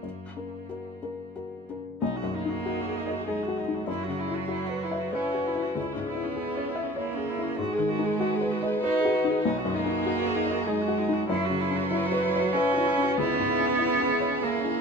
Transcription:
0.00 1.97 F#2 soft
0.00 1.76 A#3 medium
0.36 0.66 C#4 soft
0.36 0.66 A#4 soft
0.69 0.99 F#4 soft
0.69 0.99 A#4 soft
1.02 1.32 C#4 soft
1.02 1.32 A#4 soft
1.36 1.65 F#4 soft
1.36 1.65 A#4 soft
1.69 1.98 C#4 soft
1.69 1.99 A#4 soft
2.01 3.84 B1 medium
2.01 2.18 D#4 medium
2.01 3.85 D#4 medium
2.01 3.86 G#4 medium
2.16 2.36 F#4 medium
2.23 2.57 F#2 medium
2.34 3.28 A#3 loud
2.34 2.50 D#4 medium
2.45 2.78 D#4 medium
2.45 2.64 F#4 soft
2.65 2.82 D#4 soft
2.65 2.98 F#4 medium
2.81 2.98 F#4 medium
2.86 3.19 G#4 medium
2.96 3.12 D#4 medium
3.07 3.39 D#5 medium
3.11 3.26 F#4 medium
3.27 3.87 G#3 medium
3.27 3.44 D#4 medium
3.27 3.60 G#4 medium
3.43 3.59 F#4 medium
3.48 3.80 F#4 medium
3.58 3.76 D#4 soft
3.68 3.88 D#4 soft
3.74 3.87 F#4 medium
3.87 5.72 F#2 medium
3.87 5.15 F#3 loud
3.87 4.05 E4 medium
3.87 7.59 E4 medium
3.87 5.77 F#4 medium
4.03 4.21 F#4 medium
4.08 4.41 C#3 medium
4.19 4.35 E4 medium
4.28 4.62 E4 medium
4.34 4.49 F#4 medium
4.48 4.67 E4 medium
4.48 4.83 F#4 medium
4.66 4.84 F#4 medium
4.66 5.05 B4 medium
4.83 5.00 E4 medium
4.91 5.27 E5 medium
4.98 5.14 F#4 medium
5.13 5.76 C#4 medium
5.13 5.33 E4 medium
5.13 5.47 B4 medium
5.32 5.48 F#4 medium
5.32 5.68 F#4 medium
5.47 5.63 E4 medium
5.55 5.76 E4 soft
5.62 5.77 F#4 medium
5.75 7.54 C#2 medium
5.75 5.94 E4 medium
5.75 7.59 G#4 medium
5.75 7.59 C#5 medium
5.92 6.29 G#2 medium
5.92 6.10 C#4 medium
6.05 6.93 B3 medium
6.05 6.25 E4 medium
6.15 6.49 E4 medium
6.24 6.38 C#4 medium
6.36 6.55 E4 medium
6.36 6.69 G#4 soft
6.54 6.70 C#4 medium
6.54 6.89 C#5 medium
6.68 6.84 E4 medium
6.76 7.09 E5 medium
6.83 6.98 C#4 medium
6.96 7.59 A#3 medium
6.96 7.15 E4 medium
6.96 7.29 C#5 medium
7.14 7.30 C#4 medium
7.14 7.50 G#4 medium
7.28 7.44 E4 medium
7.39 7.59 E4 medium
7.43 7.58 C#4 medium
7.57 9.40 G#2 medium
7.57 8.82 G#3 loud
7.57 11.28 D#4 medium
7.57 11.28 F#4 medium
7.57 7.75 F#4 medium
7.57 9.44 B4 medium
7.73 7.90 G#4 medium
7.79 8.11 D#3 medium
7.89 8.06 F#4 medium
7.99 8.32 D#4 medium
8.04 8.18 G#4 medium
8.19 8.37 F#4 medium
8.19 8.54 F#4 medium
8.35 8.53 G#4 medium
8.41 8.75 B4 medium
8.51 8.68 F#4 medium
8.62 8.83 G#4 medium
8.62 8.96 D#5 medium
8.83 9.42 D#4 loud
8.83 9.01 F#4 medium
8.83 9.16 B4 medium
8.99 9.15 G#4 medium
9.05 9.36 F#4 medium
9.13 9.30 F#4 medium
9.24 9.44 D#4 medium
9.24 9.43 G#4 medium
9.43 11.25 B1 medium
9.43 9.59 D#4 medium
9.43 11.29 G#4 medium
9.58 9.75 F#4 medium
9.65 9.97 F#2 medium
9.74 10.68 A#3 loud
9.74 9.91 D#4 medium
9.86 10.18 D#4 medium
9.86 10.03 F#4 medium
10.04 10.21 D#4 medium
10.04 10.39 F#4 medium
10.19 10.37 F#4 medium
10.27 10.59 G#4 medium
10.35 10.53 D#4 medium
10.47 10.80 D#5 medium
10.51 10.66 F#4 medium
10.66 11.28 G#3 loud
10.66 10.83 D#4 medium
10.66 11.00 G#4 medium
10.82 11.00 F#4 medium
10.88 11.21 F#4 medium
10.98 11.15 D#4 medium
11.09 11.29 D#4 medium
11.13 11.28 F#4 medium
11.28 13.13 F#2 medium
11.28 12.55 F#3 loud
11.28 14.80 C#4 medium
11.28 11.47 E4 medium
11.28 14.80 E4 medium
11.28 13.17 B4 medium
11.45 11.61 F#4 medium
11.50 11.82 C#3 medium
11.60 11.77 E4 medium
11.71 12.03 C#4 medium
11.75 11.89 F#4 medium
11.90 12.08 E4 medium
11.90 12.25 E4 medium
12.06 12.24 F#4 medium
12.12 12.46 B4 medium
12.22 12.41 E4 medium
12.35 12.68 C#5 medium
12.39 12.54 F#4 medium
12.53 13.18 C#4 loud
12.53 12.73 E4 medium
12.53 12.88 B4 medium
12.71 12.88 F#4 medium
12.78 13.10 E4 medium
12.87 13.04 E4 medium
12.98 13.18 C#4 medium
13.02 13.17 F#4 medium
13.16 14.80 C#2 medium
13.16 14.45 B3 loud
13.16 13.36 E4 medium
13.16 14.80 G#4 medium
13.34 13.50 C#4 medium
13.39 13.71 G#2 medium
13.48 13.66 E4 medium
13.59 13.92 C#4 medium
13.64 13.79 C#4 medium
13.79 14.12 E4 medium
13.79 13.97 E4 medium
13.96 14.14 C#4 medium
14.00 14.34 G#4 medium
14.12 14.30 E4 medium
14.20 14.55 C#5 medium
14.29 14.44 C#4 medium
14.42 14.80 A#3 loud
14.42 14.62 E4 medium
14.42 14.77 G#4 medium
14.60 14.79 C#4 medium
14.64 14.80 E4 medium
14.77 14.80 E4 medium

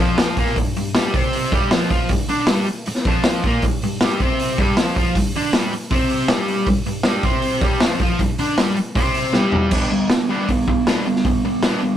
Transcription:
0.00 0.37 F2 medium
0.00 0.37 F3 medium
0.18 snare loud
0.18 open hi-hat medium
0.37 0.56 A#2 medium
0.37 0.57 A#3 loud
0.37 kick loud
0.37 open hi-hat medium
0.46 snare soft
0.56 0.72 G2 medium
0.56 kick medium
0.56 open hi-hat medium
0.76 0.91 G2 medium
0.76 open hi-hat medium
0.95 1.14 G2 medium
0.95 1.14 G3 loud
0.95 snare loud
0.95 open hi-hat medium
1.14 1.52 C3 medium
1.14 1.52 C4 loud
1.14 kick loud
1.14 open hi-hat medium
1.33 open hi-hat medium
1.52 1.71 G2 medium
1.52 1.72 G3 loud
1.52 kick loud
1.52 open hi-hat medium
1.71 1.90 F2 medium
1.71 1.89 F3 loud
1.71 snare loud
1.71 open hi-hat medium
1.90 2.09 F3 medium
1.90 2.10 F4 loud
1.90 kick loud
1.90 open hi-hat medium
2.09 2.25 G2 medium
2.09 kick medium
2.09 open hi-hat medium
2.28 2.48 D3 medium
2.28 2.48 D4 loud
2.28 open hi-hat medium
2.47 2.66 G2 medium
2.47 2.67 G3 medium
2.47 snare loud
2.47 open hi-hat medium
2.66 muted overdriven electric guitar stroke medium
2.66 open hi-hat medium
2.86 muted overdriven electric guitar stroke medium
2.86 open hi-hat medium
2.95 snare soft
3.05 3.44 F2 medium
3.05 3.44 F3 loud
3.05 kick loud
3.05 open hi-hat medium
3.24 snare loud
3.24 open hi-hat medium
3.44 3.63 A#2 medium
3.44 3.63 A#3 loud
3.44 kick medium
3.44 open hi-hat medium
3.62 3.79 G2 medium
3.62 kick medium
3.62 open hi-hat medium
3.82 3.98 G2 medium
3.82 open hi-hat medium
4.01 4.20 G2 medium
4.01 4.20 G3 medium
4.01 snare loud
4.01 open hi-hat medium
4.20 4.58 C3 medium
4.20 4.58 C4 loud
4.20 kick loud
4.20 open hi-hat medium
4.39 open hi-hat medium
4.58 4.76 G2 medium
4.58 4.77 G3 medium
4.58 kick loud
4.58 open hi-hat medium
4.77 4.96 F2 medium
4.77 4.96 F3 loud
4.77 snare loud
4.77 open hi-hat medium
4.96 5.15 F3 medium
4.96 5.16 F4 loud
4.96 kick loud
4.96 open hi-hat medium
5.15 5.31 G2 medium
5.15 kick medium
5.15 open hi-hat medium
5.34 5.54 D3 medium
5.34 5.54 D4 medium
5.34 open hi-hat medium
5.53 5.72 G2 medium
5.53 5.73 G3 loud
5.53 snare loud
5.53 open hi-hat medium
5.73 muted overdriven electric guitar stroke medium
5.73 open hi-hat medium
5.91 6.29 C3 medium
5.91 6.29 C4 loud
5.91 kick loud
5.91 open hi-hat medium
6.09 open hi-hat medium
6.28 6.66 G2 loud
6.28 6.67 G3 loud
6.28 snare loud
6.28 open hi-hat medium
6.48 open hi-hat medium
6.67 6.83 G2 medium
6.67 kick loud
6.67 open hi-hat medium
6.86 7.02 G2 medium
6.86 open hi-hat medium
7.03 7.24 G2 medium
7.03 7.25 G3 medium
7.03 snare loud
7.03 open hi-hat medium
7.23 7.62 C3 medium
7.23 7.62 C4 medium
7.23 kick loud
7.23 open hi-hat medium
7.42 open hi-hat medium
7.61 7.81 G2 loud
7.61 7.81 G3 loud
7.61 kick loud
7.61 open hi-hat medium
7.80 8.00 F2 medium
7.80 8.00 F3 loud
7.80 snare loud
7.80 open hi-hat medium
8.00 8.20 F3 medium
8.00 8.20 F4 loud
8.00 kick loud
8.00 open hi-hat medium
8.19 8.35 G2 medium
8.19 kick medium
8.19 open hi-hat medium
8.38 8.58 D3 medium
8.38 8.58 D4 loud
8.38 open hi-hat medium
8.58 8.75 G2 medium
8.58 8.77 G3 loud
8.58 snare loud
8.58 open hi-hat medium
8.77 muted overdriven electric guitar stroke medium
8.77 open hi-hat medium
8.95 9.33 C3 medium
8.95 9.34 C4 loud
8.95 kick loud
8.95 open hi-hat medium
9.14 open hi-hat medium
9.33 9.71 G2 medium
9.33 9.70 G3 loud
9.33 snare medium
9.52 floor tom medium
9.71 9.89 G3 medium
9.71 9.89 B3 medium
9.71 9.91 D4 loud
9.71 kick loud
9.71 crash loud
9.90 10.08 G3 medium
9.90 10.08 B3 medium
10.10 10.27 G3 medium
10.10 10.28 B3 medium
10.10 snare loud
10.10 open hi-hat medium
10.29 10.47 G3 medium
10.29 10.48 B3 medium
10.29 10.48 D4 medium
10.48 10.66 G3 medium
10.48 10.66 B3 medium
10.48 kick medium
10.48 open hi-hat medium
10.67 10.85 G3 medium
10.67 10.85 B3 medium
10.67 kick medium
10.87 11.05 G3 medium
10.87 11.05 B3 loud
10.87 11.06 D4 loud
10.87 snare loud
10.87 open hi-hat medium
11.06 11.23 G3 medium
11.06 11.23 B3 medium
11.16 snare soft
11.25 11.42 G3 medium
11.25 11.43 B3 medium
11.25 kick loud
11.25 open hi-hat medium
11.45 11.62 G3 medium
11.45 11.62 B3 medium
11.63 11.81 G3 medium
11.63 11.82 B3 medium
11.63 11.82 D4 medium
11.63 snare loud
11.63 open hi-hat medium
11.82 11.97 G3 medium
11.82 11.97 B3 medium

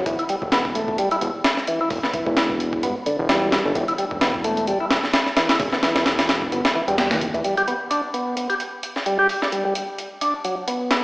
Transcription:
0.06 0.15 E1 loud
0.06 0.17 E3 medium
0.06 kick loud
0.06 closed hi-hat medium
0.19 0.24 E4 medium
0.19 closed hi-hat soft
0.29 0.36 G3 medium
0.29 closed hi-hat medium
0.42 1.05 E1 medium
0.42 kick medium
0.52 0.63 B3 loud
0.52 snare loud
0.52 closed hi-hat medium
0.65 kick medium
0.75 0.97 A3 medium
0.75 closed hi-hat medium
0.88 kick loud
0.98 1.09 G3 medium
0.98 closed hi-hat medium
1.11 1.17 E4 medium
1.11 closed hi-hat soft
1.21 1.30 E1 medium
1.21 closed hi-hat medium
1.44 snare loud
1.44 closed hi-hat medium
1.57 snare soft
1.67 1.79 E3 medium
1.67 closed hi-hat medium
1.81 1.89 E4 loud
1.90 1.99 E1 loud
1.90 kick loud
1.90 open hi-hat medium
2.03 2.09 B3 medium
2.03 snare medium
2.14 2.26 E3 medium
2.14 kick loud
2.14 closed hi-hat medium
2.26 2.85 E1 medium
2.26 2.35 E3 medium
2.26 kick medium
2.37 snare loud
2.37 closed hi-hat medium
2.50 kick medium
2.60 closed hi-hat medium
2.73 kick medium
2.83 2.92 G1 medium
2.83 2.95 B3 medium
2.83 closed hi-hat medium
3.06 3.17 D3 medium
3.06 closed hi-hat medium
3.19 3.59 E1 loud
3.29 3.64 G3 medium
3.29 snare loud
3.29 closed hi-hat medium
3.52 snare loud
3.52 closed hi-hat medium
3.65 3.72 G1 medium
3.65 3.74 D3 medium
3.75 3.84 E1 loud
3.75 3.86 E3 medium
3.75 kick loud
3.75 closed hi-hat medium
3.88 3.93 E4 medium
3.88 closed hi-hat soft
3.98 4.05 G3 medium
3.98 closed hi-hat medium
4.11 4.74 E1 medium
4.11 kick medium
4.21 4.32 B3 loud
4.21 snare loud
4.21 closed hi-hat medium
4.34 kick medium
4.44 4.67 A3 medium
4.44 closed hi-hat medium
4.57 closed hi-hat soft
4.67 4.78 G3 medium
4.67 closed hi-hat medium
4.80 4.86 E4 medium
4.91 5.00 E1 medium
4.91 snare loud
4.91 closed hi-hat medium
5.04 snare soft
5.13 snare loud
5.13 closed hi-hat medium
5.26 snare soft
5.37 5.48 E3 medium
5.37 snare loud
5.37 closed hi-hat medium
5.49 5.58 E4 loud
5.49 snare loud
5.49 closed hi-hat medium
5.60 5.69 E1 loud
5.60 kick loud
5.60 open hi-hat medium
5.73 5.78 B3 medium
5.73 snare medium
5.83 5.95 E3 medium
5.83 snare loud
5.83 closed hi-hat medium
5.95 6.54 E1 medium
5.95 6.04 E3 loud
5.95 snare loud
5.95 closed hi-hat medium
6.06 snare loud
6.06 closed hi-hat medium
6.19 snare loud
6.19 closed hi-hat medium
6.29 snare loud
6.29 closed hi-hat medium
6.42 kick medium
6.52 6.61 G1 medium
6.52 6.64 B3 medium
6.52 closed hi-hat medium
6.65 snare loud
6.65 closed hi-hat medium
6.75 6.82 E3 medium
6.88 7.13 E1 loud
6.88 6.97 G3 loud
6.88 closed hi-hat medium
6.98 7.11 G3 medium
6.98 snare loud
6.98 closed hi-hat medium
7.11 7.23 E2 medium
7.11 snare loud
7.11 closed hi-hat medium
7.21 7.30 D1 loud
7.21 closed hi-hat medium
7.34 7.41 E1 loud
7.34 7.44 E3 loud
7.34 closed hi-hat soft
7.44 7.55 G3 medium
7.44 closed hi-hat medium
7.57 7.63 G4 medium
7.57 closed hi-hat soft
7.68 7.74 B3 medium
7.68 closed hi-hat medium
7.91 8.01 D4 medium
7.91 closed hi-hat medium
8.14 8.36 B3 medium
8.14 closed hi-hat medium
8.37 8.48 B3 medium
8.37 closed hi-hat medium
8.50 8.55 G4 medium
8.50 closed hi-hat soft
8.60 closed hi-hat medium
8.83 closed hi-hat medium
8.96 snare soft
9.06 9.18 G3 medium
9.06 closed hi-hat medium
9.19 9.27 G4 medium
9.29 open hi-hat medium
9.42 9.47 D4 medium
9.42 snare soft
9.52 9.64 G3 medium
9.52 closed hi-hat medium
9.65 9.74 G3 medium
9.75 closed hi-hat medium
9.98 closed hi-hat medium
10.21 10.34 D4 medium
10.21 closed hi-hat medium
10.45 10.55 F#3 medium
10.45 closed hi-hat medium
10.68 11.02 B3 medium
10.68 closed hi-hat medium
10.91 snare loud
10.91 closed hi-hat medium

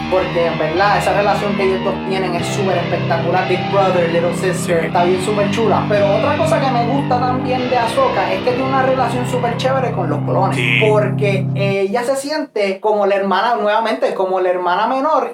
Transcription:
0.00 0.74 D#3 medium
0.00 0.75 A#3 medium
0.00 0.75 D#4 medium
0.00 0.76 G4 loud
0.76 2.38 D#3 medium
0.76 2.38 A#3 medium
0.76 2.37 D#4 medium
0.76 2.42 G4 medium
2.39 3.34 C3 medium
2.39 3.35 E3 medium
2.39 3.37 G3 medium
2.39 3.36 E4 medium
2.39 3.36 G4 medium
3.37 4.98 C3 medium
3.37 4.98 E3 medium
3.37 4.99 G3 medium
3.37 4.97 E4 medium
3.37 5.00 G4 medium
4.97 5.94 G2 medium
4.97 5.94 D3 medium
4.97 5.95 G3 medium
4.97 5.95 B3 medium
4.97 5.95 D4 medium
4.97 5.95 G4 medium
5.96 7.58 G2 medium
5.96 7.57 D3 medium
5.96 7.58 G3 medium
5.96 7.58 B3 medium
5.96 7.58 D4 medium
5.96 7.57 G4 medium
7.58 11.69 C3 medium
7.58 11.69 E3 medium
7.58 11.70 G3 medium
7.58 11.70 C4 medium
7.58 11.70 E4 medium

